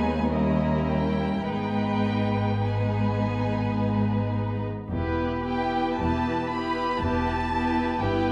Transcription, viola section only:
Already playing: G#3 B3
0.34 G3 C#4
1.48 G#3 B3
2.65 G#3 B3
4.91 B3 E4
5.46 B3 E4
6.01 B3 E4
6.53 B3 E4
7.03 B3 E4
7.52 B3 E4
8.01 B3 E4

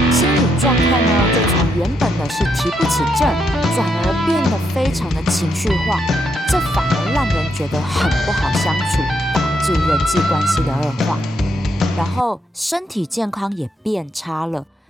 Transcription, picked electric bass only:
Already playing: E1
0.22 D2
0.36 E1
0.62 B1
0.78 E2
1.19 A1
1.45 E1
1.59 G1
2.01 A1
2.41 B1
2.68 muted picked electric bass stroke
2.83 D2
3.22 E2
3.64 A2
4.04 G2
4.45 F#2
4.85 E2
5.27 F#2
5.68 E2
6.10 C2
6.35 muted picked electric bass stroke
6.49 B1
6.90 A1
7.30 G1
7.72 F#1
8.12 E1
8.52 G1
8.94 B1
9.35 D2
9.76 E2
10.17 G2
10.57 B2
10.98 A2
11.39 G2
11.81 F#2

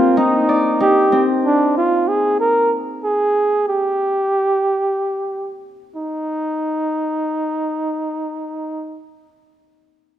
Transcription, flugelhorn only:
Already playing: F4
0.19 D#4
0.81 G4
1.46 D4
1.77 F4
2.08 G#4
2.40 A#4
3.04 G#4
3.69 G4
5.96 D#4

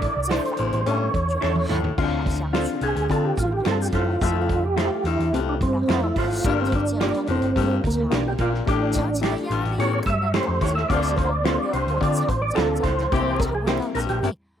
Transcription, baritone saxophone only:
0.57 E2
0.86 G2
1.70 A2
1.99 D2
2.81 G2
3.09 F2
3.93 A2
4.21 F2
5.04 G2
5.33 F2
6.17 A2
6.44 G2
7.28 A2
7.56 G2
8.39 A#2
8.67 A2
9.51 G2
9.79 E2
10.61 A2
10.89 D2
11.73 G2
12.00 F2
12.84 A2
13.12 C3
13.95 G2
14.23 E2

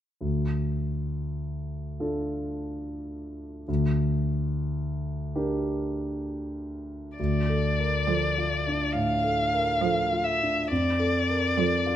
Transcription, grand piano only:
0.21 D2
2.00 D4 F4 A4
3.68 D2
5.35 D4 G4 A#4
7.19 D2
7.49 A4
7.79 A#4
8.08 A4
8.38 F4
8.67 D4
8.95 A2
9.24 A4
9.54 A#4
9.84 A4
10.13 F4
10.42 D4
10.71 F2
11.00 A4
11.30 A#4
11.59 A4
11.86 F4

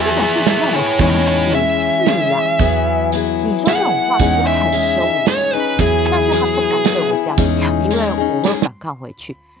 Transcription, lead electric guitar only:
Already playing: G#4 E5
0.23 G#4 E5
0.49 G#4 E5
0.74 E4 C#5
1.00 E4 C#5
1.27 E4 C#5
1.55 E5
3.68 F#5
4.47 E5
5.28 C#5
5.54 B4
5.80 G#4
6.07 G#4

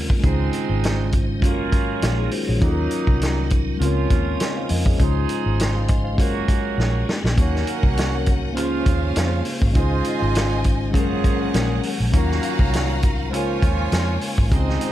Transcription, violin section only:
7.37 C#4 A#4 F#5
8.55 C#4 C5 F5
9.75 F4 D#5 G#5
10.93 C#4 A#4 F#5
12.13 F#4 F5 A#5
13.32 F4 C#5 G#5
14.52 C4 G#4 D#5

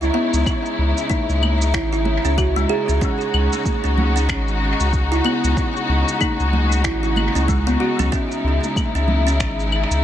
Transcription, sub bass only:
Already playing: C#2
0.33 C#2
0.78 C#2
1.29 C#2
1.74 G#1
2.24 C#2
2.89 C#2
3.34 C#2
3.84 C#2
4.29 G#1
4.80 C#2
5.44 C#2
5.89 C#2
6.39 C#2
6.85 G#1
7.35 C#2
7.99 C#2
8.44 C#2
8.95 C#2
9.40 G#1
9.90 C#2

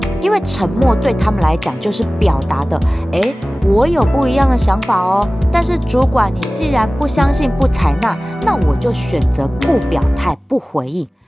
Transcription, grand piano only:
0.00 F#3 E4 G4 A#4
0.05 D5
0.77 B2 F#3
0.81 D4 E4 A4
0.87 C#5
3.97 B2 F#3
4.01 D4 E4 A4
4.07 E5
6.39 B2 F#3 D4 E4
6.43 A4 C5
6.51 C#5
7.17 E3 E4
7.22 F#4 G4
7.27 D5
9.59 C#3 C#4 F4 B4
9.64 D5

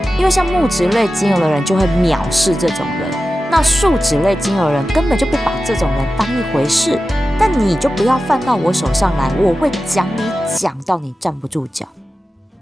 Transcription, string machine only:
0.03 D3 F#3 A3 F#4
1.80 B3
3.56 B2 A3 E4
5.32 C#5
7.10 D3 F#3 B3 F#4
8.86 E4

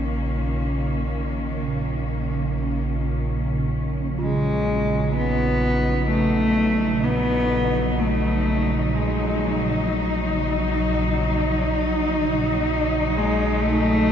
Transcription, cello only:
4.20 G#3
5.16 B3
6.10 A3
7.04 B3
7.99 A3
8.94 G#3
13.15 G#3
13.61 A3

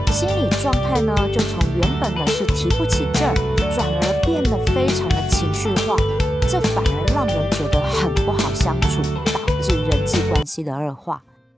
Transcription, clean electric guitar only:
0.08 A4
0.30 G4
0.73 G4
1.17 A4
1.61 G4
1.83 A4
2.16 B4
2.27 A4
2.49 B4
2.71 A4
2.93 A4
3.15 F#4
3.37 B4
3.58 A4
3.80 F#4
4.23 F#4
4.67 A4
5.10 F#4
5.33 G4
5.66 A4
5.77 G4
5.98 B4
6.20 A4
6.42 A4
6.64 G4
6.85 B4
7.08 A4
7.28 G4
7.72 G4
8.16 A4
8.59 G4
8.82 A4
9.16 B4
9.26 A4
9.48 B4
9.69 A4
9.92 A4
10.13 F#4
10.36 B4

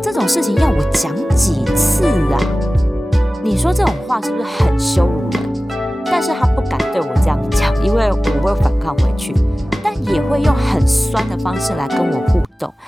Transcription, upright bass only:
0.58 F#1
1.31 G#1
1.68 G#1
3.51 B1
4.61 A1
6.43 F#1
7.16 G#1
7.53 G#1
9.36 F#1
9.59 G#1
9.96 G#1
10.09 G#1
10.46 A1
12.29 F#1

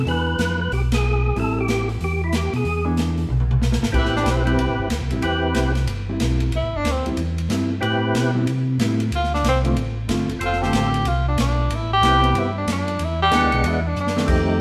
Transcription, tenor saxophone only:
3.98 E4
4.17 D4
4.30 C4
6.56 E4
6.76 D4
6.91 C4
9.16 F4
9.34 D4
9.49 C4
10.46 F4
10.62 G4
11.08 F4
11.29 D4
11.41 D4
11.75 E4
11.93 G4
12.39 E4
12.58 D4
12.72 D4
13.05 E4
13.22 G4
13.68 E4
13.87 D4
14.01 D4

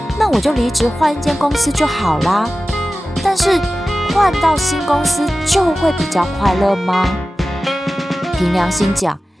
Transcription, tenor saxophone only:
Already playing: A#3
1.54 A#4
1.77 G#4
2.16 G#4
2.25 F4
2.73 G#4
3.41 F4
3.88 G#4
4.11 A#4
4.34 G#4
4.57 F#4
4.80 F4
5.29 D#4
5.51 F4
5.75 F#4
5.98 D#4
6.23 C#4
6.46 F4
6.69 A#4
6.92 G#4
7.66 C#4
8.24 F4
8.35 D#4
8.82 C#4

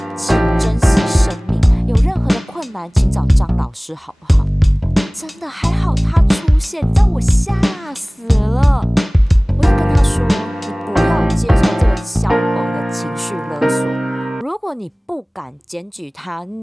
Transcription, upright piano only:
Already playing: G2 F3 A#3 G4
0.29 A2 F3 D#4 G4
0.82 A2 F3 D#4 G4
9.63 G2 F3 A#3 G4
10.95 A2 F3 D#4 G4
11.49 A2 F3 D#4 G4
12.29 A#2 F3 D4 A#4
13.61 C3 G3 D#4 A#4

